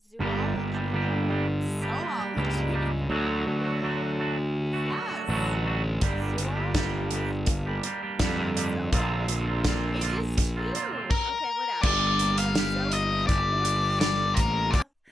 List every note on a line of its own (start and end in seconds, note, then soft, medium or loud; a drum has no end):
0.19 0.54 G1 medium
0.19 0.92 G2 medium
0.19 0.92 D3 medium
0.19 0.75 G3 medium
0.19 0.75 A#3 medium
0.19 0.74 D4 medium
0.19 0.73 G4 medium
0.56 1.98 G1 medium
0.74 0.93 G3 medium
0.74 0.93 A#3 medium
0.74 0.95 D4 medium
0.74 0.94 G4 medium
0.93 1.66 G2 medium
0.93 1.66 D3 medium
0.93 1.28 G3 medium
0.93 1.29 A#3 medium
0.93 1.30 D4 medium
0.93 1.30 G4 medium
1.29 1.47 G3 medium
1.29 1.47 A#3 medium
1.29 1.48 D4 medium
1.29 1.47 G4 medium
1.48 muted clean electric guitar stroke soft
1.82 1.99 G3 medium
1.82 2.00 A#3 medium
1.82 2.02 D4 medium
1.82 2.02 G4 medium
2.00 2.20 G3 medium
2.00 2.19 A#3 medium
2.00 2.18 D4 medium
2.00 2.17 G4 medium
2.18 2.37 G3 medium
2.18 2.37 A#3 medium
2.18 2.38 D4 medium
2.18 2.38 G4 medium
2.36 3.06 C#2 medium
2.36 3.08 G2 medium
2.36 2.72 G3 medium
2.36 2.73 A#3 medium
2.36 2.74 D4 medium
2.36 2.74 G4 medium
2.73 2.92 G3 medium
2.73 2.92 A#3 medium
2.73 2.92 D4 medium
2.73 2.91 G4 medium
2.92 muted clean electric guitar stroke soft
3.09 3.44 D2 medium
3.09 3.81 D3 medium
3.09 3.82 F#3 medium
3.09 3.65 A3 medium
3.09 3.65 D4 medium
3.09 3.63 F#4 medium
3.47 4.89 D2 medium
3.64 3.82 A3 soft
3.64 3.83 D4 medium
3.64 3.83 F#4 medium
3.82 4.56 D3 medium
3.82 4.17 F#3 medium
3.82 4.18 A3 medium
3.82 4.20 D4 medium
3.82 4.20 F#4 medium
4.19 4.38 F#3 medium
4.19 4.38 A3 medium
4.19 4.38 D4 medium
4.19 4.37 F#4 medium
4.39 muted clean electric guitar stroke soft
4.73 4.91 A3 medium
4.73 4.92 D4 medium
4.73 4.93 F#4 medium
4.91 5.28 F#3 medium
4.91 5.10 A3 medium
4.91 5.10 D4 medium
4.91 5.08 F#4 medium
5.09 5.29 A3 soft
5.09 5.30 D4 medium
5.09 5.29 F#4 medium
5.28 5.98 A1 medium
5.28 5.99 D3 medium
5.28 5.63 F#3 medium
5.28 5.64 A3 medium
5.28 5.66 D4 medium
5.28 5.66 F#4 loud
5.64 5.84 F#3 medium
5.64 5.83 A3 medium
5.64 5.84 D4 medium
5.64 5.83 F#4 medium
5.84 muted clean electric guitar stroke soft
6.00 6.35 G1 medium
6.00 6.73 G2 medium
6.00 6.74 D3 medium
6.00 6.58 G3 medium
6.00 6.58 A#3 medium
6.00 6.57 D4 medium
6.00 6.55 G4 loud
6.00 kick loud
6.00 closed hi-hat medium
6.38 7.80 G1 medium
6.38 closed hi-hat medium
6.56 6.74 G3 soft
6.56 6.76 A#3 medium
6.56 6.76 D4 medium
6.56 6.76 G4 medium
6.74 7.47 G2 medium
6.74 7.48 D3 medium
6.74 7.11 G3 medium
6.74 7.12 A#3 loud
6.74 7.14 D4 medium
6.74 7.13 G4 medium
6.74 kick loud
6.74 snare loud
6.74 closed hi-hat medium
7.11 7.31 G3 medium
7.11 7.32 A#3 medium
7.11 7.32 D4 medium
7.11 7.30 G4 medium
7.11 closed hi-hat medium
7.32 muted clean electric guitar stroke soft
7.46 kick loud
7.46 closed hi-hat medium
7.66 7.83 G3 medium
7.66 7.85 A#3 medium
7.66 7.86 D4 medium
7.66 7.85 G4 medium
7.83 8.04 G3 medium
7.83 8.03 A#3 medium
7.83 8.02 D4 medium
7.83 8.01 G4 medium
7.83 closed hi-hat medium
8.03 8.19 G3 medium
8.03 8.20 A#3 medium
8.03 8.21 D4 medium
8.03 8.21 G4 medium
8.19 8.89 F2 medium
8.19 8.91 G2 medium
8.19 8.91 D3 medium
8.19 8.55 G3 medium
8.19 8.56 A#3 medium
8.19 8.57 D4 medium
8.19 8.57 G4 loud
8.19 kick loud
8.19 snare loud
8.19 closed hi-hat medium
8.56 8.75 G3 medium
8.56 8.75 A#3 medium
8.56 8.74 D4 medium
8.56 8.74 G4 medium
8.56 closed hi-hat medium
8.75 muted clean electric guitar stroke medium
8.92 9.26 A#1 medium
8.92 9.65 A#2 medium
8.92 9.65 D3 medium
8.92 9.49 A#3 medium
8.92 9.48 C4 medium
8.92 9.46 F4 medium
8.92 kick loud
8.92 closed hi-hat medium
9.28 10.70 A#1 medium
9.28 closed hi-hat medium
9.48 9.66 A#3 medium
9.48 9.66 C4 medium
9.48 9.67 F4 medium
9.64 10.39 A#2 medium
9.64 10.00 D3 medium
9.64 10.01 A#3 medium
9.64 10.02 C4 medium
9.64 10.02 F4 medium
9.64 kick loud
9.64 snare loud
9.64 closed hi-hat medium
10.01 10.21 D3 medium
10.01 10.20 A#3 medium
10.01 10.20 C4 medium
10.01 10.19 F4 medium
10.01 closed hi-hat medium
10.21 muted clean electric guitar stroke soft
10.38 kick medium
10.38 closed hi-hat medium
10.57 10.74 A#3 medium
10.57 10.75 C4 medium
10.57 10.75 F4 medium
10.74 11.09 D3 medium
10.74 10.94 A#3 medium
10.74 10.93 C4 medium
10.74 10.91 F4 medium
10.74 closed hi-hat medium
10.93 11.10 A#3 medium
10.93 11.10 C4 medium
10.93 11.09 F4 medium
11.10 11.86 A#4 medium
11.10 kick loud
11.10 crash medium
11.82 13.25 G1 loud
11.82 13.66 G2 medium
11.82 12.39 D5 loud
11.82 kick loud
11.82 crash medium
12.19 14.02 A#3 medium
12.19 closed hi-hat medium
12.38 12.94 F5 loud
12.38 closed hi-hat medium
12.55 13.28 G4 medium
12.55 snare loud
12.55 closed hi-hat medium
12.92 13.27 D#5 medium
12.92 closed hi-hat medium
13.27 14.38 G1 medium
13.27 14.74 G4 medium
13.27 13.99 D5 medium
13.27 kick loud
13.27 closed hi-hat medium
13.65 14.82 D4 medium
13.65 closed hi-hat medium
14.00 14.74 G3 medium
14.00 14.39 D5 medium
14.00 snare loud
14.00 closed hi-hat medium
14.34 14.71 A1 medium
14.34 14.74 A#4 medium
14.34 kick medium
14.34 closed hi-hat medium
14.39 14.75 A#3 medium
14.71 14.82 D2 medium
14.71 14.82 D3 medium
14.71 14.82 D5 medium
14.71 kick medium
14.71 closed hi-hat medium